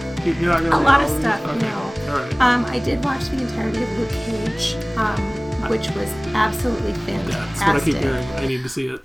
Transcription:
Already playing: C2 C3 C4 D4 A4 B4 E5
0.01 ride
0.17 G4, snare, ride
0.53 E4 G4, snare, ride
0.73 snare
0.88 D4, kick, ride
1.08 kick
1.24 A4, snare, ride
1.45 snare
1.59 A4, snare, ride
1.96 G1, ride
2.15 ride
2.27 D4
2.31 D2 F3 D4 F4 E5, kick, ride
2.36 E5
2.51 ride
2.67 ride
2.87 kick
3.03 F4, snare, ride
3.22 kick
3.38 G4, ride
3.74 A1 D4 A4, ride
4.05 D4
4.10 A1 F4, kick, open hi-hat
4.14 E5
4.30 snare
4.46 B4, snare, ride
4.65 ride
4.81 ride
5.01 A4, snare
5.13 D4
5.17 D2 D4 F4 A4, kick, ride
5.22 E5
5.36 ride
5.52 kick, ride
5.72 ride
5.88 G4, snare, ride
6.24 F4 G4, snare, ride
6.44 snare
6.59 D4, kick, ride
6.79 kick
6.95 A1, snare, ride
7.16 snare
7.31 snare, ride
7.67 ride
7.86 ride
7.98 C4 D4, kick, ride
8.03 C2 C3 B4
8.08 E5
8.22 ride
8.38 ride

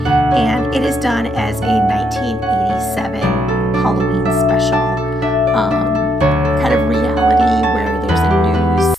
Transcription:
Already playing: A3 D4 A4 D5
0.05 D2 F#5
0.31 C#4 C#5
0.57 D4 A4
0.84 C#4 C#5
1.10 A4
1.36 A2 C#4
1.62 A3 F#5
1.89 C#4 A4
2.16 C#5
2.42 C#4 F#5
2.69 A3 C#5
2.96 C#4 A4
3.21 B1 D5
3.48 A4
3.74 D4 D5
4.00 A4
4.25 D4 E5
4.49 A4
4.72 D4 A5
4.97 A4
5.22 D4 E5
5.47 D5
5.71 D4 E5
5.95 A4
6.20 D2 C#5
6.45 A4
6.70 C#4 C#5
6.94 A4
7.17 C#4 F#5
7.40 A4
7.63 C#4 A5
7.86 A4
8.08 E2 B4
8.31 G4
8.54 B3 B4
8.77 G4

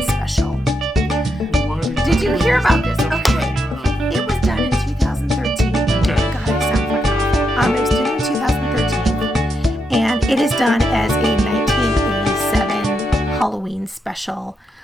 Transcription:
Already playing: B3
0.08 G1 G4, cross-stick, closed hi-hat, muted conga, low agogo, shekere
0.37 D2 E4, kick, muted conga, shekere
0.53 C2
0.67 D4, cross-stick, closed hi-hat, muted conga, low agogo, shekere
0.81 D5, shekere
0.96 D2 A3 F#4, kick, high conga, shekere
1.10 D4, cross-stick, low agogo
1.25 closed hi-hat, low conga, shekere
1.40 A3
1.54 G1 D4 D5, kick, cross-stick, muted conga, low agogo, shekere
1.82 B3, muted clean electric guitar stroke, closed hi-hat, shekere
1.96 E1 D5, cross-stick, low agogo, shekere
2.11 G4, kick, high conga, shekere
2.26 B3 D4
2.40 B1 D5, cross-stick, closed hi-hat, muted conga, low agogo, shekere
2.54 G4
2.69 C2 E4, kick, muted conga, high conga, shekere
2.84 A1 E5
2.98 D4 G4, cross-stick, closed hi-hat, muted conga, low agogo, shekere
3.12 E4, shekere
3.26 C2 C4 E5, kick, high conga, shekere
3.42 G4, cross-stick, low agogo
3.56 E4, closed hi-hat, shekere
3.71 C4
3.84 G1 D4 G4, kick, cross-stick, muted conga, low agogo, shekere
4.00 D4
4.14 B3 D5, closed hi-hat, shekere
4.29 E1 G4, cross-stick, low agogo, shekere
4.43 kick, high conga, low conga, shekere
4.57 B3 D5
4.72 G1 G4, cross-stick, closed hi-hat, muted conga, low agogo, shekere
4.87 shekere
5.00 D2 E4, kick, muted conga, shekere
5.17 C2
5.30 D4, cross-stick, closed hi-hat, muted conga, low agogo, shekere
5.45 D5, high conga, shekere
5.58 B1 A3 F#4, kick, high conga, shekere
5.74 D4, cross-stick, high conga, low agogo
5.87 A1 C3 C4 E4 D5, closed hi-hat, low conga, shekere
6.02 B2 A3 B3 D4, kick, low conga, shekere
6.16 G1 A2 A3 D4 E4 D5, kick, cross-stick, crash, muted conga, low agogo, shekere
6.45 D2 D3 A3 D4, closed hi-hat, muted conga, shekere
6.49 D4 F#4
6.61 D5, cross-stick, closed hi-hat, low agogo, shekere
6.74 G4, kick, closed hi-hat, high conga, shekere
6.90 A3 D4
7.04 G1 D3 E4 G4 D5, cross-stick, closed hi-hat, low agogo, shekere
7.19 G4, closed hi-hat, shekere
7.32 D4 E4, kick, closed hi-hat, muted conga, shekere
7.49 D5
7.60 D3 D4 F#4 G4 A4, cross-stick, closed hi-hat, high conga, low agogo, shekere
7.76 D4, closed hi-hat, shekere
7.91 A3 D5, kick, closed hi-hat, high conga, shekere
8.05 G4, cross-stick, low agogo
8.19 D3 D4 F#4, closed hi-hat, muted conga, shekere
8.34 A3, closed hi-hat
8.48 D2 D4 F#4, kick, cross-stick, closed hi-hat, muted conga, low agogo, shekere
8.63 D4
8.77 A1 A3 D5, closed hi-hat, muted conga, shekere
8.92 F#4, cross-stick, closed hi-hat, low agogo, shekere
9.05 kick, closed hi-hat, high conga, shekere
9.21 A3 D5
9.35 D2 F#4, cross-stick, closed hi-hat, low agogo, shekere
9.50 closed hi-hat, shekere
9.64 E4, kick, closed hi-hat, muted conga, shekere
9.93 D4, cross-stick, closed hi-hat, low agogo, shekere
10.08 D5, closed hi-hat, shekere
10.22 A3 F#4, kick, closed hi-hat, high conga, shekere
10.37 D4, cross-stick, low agogo
10.50 C3 C4 E4 D5, closed hi-hat, muted conga, shekere
10.66 B2 A3 B3 D4, closed hi-hat
10.80 G1 A2 A3 D4 E4 D5, kick, cross-stick, closed hi-hat, muted conga, low agogo, shekere
11.09 D2 D3 A3 D4 F#4, closed hi-hat, muted conga, shekere
11.24 D5, cross-stick, closed hi-hat, low agogo, shekere
11.38 G4, kick, closed hi-hat, high conga, shekere
11.52 A3 D4
11.67 G1 D3 E4 G4 D5, cross-stick, closed hi-hat, low agogo, shekere
11.83 G4, closed hi-hat, shekere
11.96 D4 E4, kick, closed hi-hat, muted conga, shekere
12.11 D5
12.25 D3 D4 E4 G4, cross-stick, closed hi-hat, low agogo, shekere
12.40 D4, closed hi-hat, shekere
12.55 A3 D5, kick, closed hi-hat, high conga, shekere
12.69 G4, cross-stick, low agogo
12.83 D3 D4 F#4, closed hi-hat, muted conga, shekere
12.99 A3, closed hi-hat
13.12 D2 D4 F#4, kick, cross-stick, closed hi-hat, muted conga, low agogo, shekere
13.27 D4

